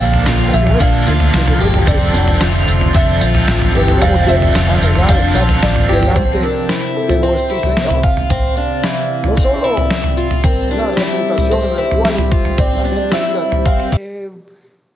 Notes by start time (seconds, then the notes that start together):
Already playing: A#2 D3 F3 A#3 D4 F4 A4
0.00 A#1 D4 F5, tambourine
0.14 floor tom
0.26 A#1 F4, snare, tambourine
0.54 A#1 E5, tambourine
0.67 floor tom
0.79 A#1 A#2 D3 F3 A#3 D4 F5, kick, tambourine
0.83 D4 A4
1.07 D2 F4, tambourine
1.20 floor tom
1.34 C2, snare, tambourine
1.48 floor tom
1.60 G1 G4
1.74 floor tom
1.86 F1 D3 F3 C4 D4 D5, kick, floor tom, tambourine
1.91 A4
2.14 F1 D4, tambourine
2.28 floor tom
2.41 F1 F4 E5, snare, tambourine
2.67 F1, tambourine
2.81 floor tom
2.93 F1 F3 C4 D4 E5, kick, tambourine
2.98 A4
3.21 A#1 F4, tambourine
3.35 floor tom
3.48 A1, snare, tambourine
3.62 floor tom
3.75 G1 G4
3.88 floor tom
4.01 F1 F3 C4 D4 A4 F5, floor tom, tambourine
4.21 F5
4.28 F1 D4 E5, tambourine
4.42 floor tom
4.54 F1 F3 C4 D4 F4 A4, snare, tambourine
4.81 F1, tambourine
4.95 floor tom
5.07 F1 F3 C4 D4 F5 A5, kick, tambourine
5.12 A4
5.35 A#1 F4, tambourine
5.49 floor tom
5.62 A1 D5, snare, tambourine
5.76 floor tom
5.88 G1 G4
6.03 floor tom
6.15 C3 C4 C5, kick, floor tom
6.42 D4 A#4
6.69 E4, snare
6.96 A4
7.09 floor tom
7.23 C4 C5
7.50 E4
7.63 floor tom
7.77 snare
7.90 floor tom
8.03 F4 F5, kick
8.17 floor tom
8.30 C4 D5, kick, floor tom
8.57 D4
8.83 E3, snare
9.24 floor tom
9.37 C4, kick
9.64 E4
9.77 floor tom
9.90 snare
10.04 floor tom
10.17 F4
10.31 floor tom
10.43 G3 C4 G4 A#4 C5, kick, floor tom
10.71 D4
10.97 E4, snare
11.38 floor tom
11.51 C4 C5
11.78 E4
11.91 floor tom
12.05 snare
12.18 floor tom
12.31 F4, kick
12.45 floor tom
12.58 C4 D5, kick, floor tom
12.85 D4
13.12 E4 E5, snare
13.52 floor tom
13.66 C4 F5, kick
13.92 E3, kick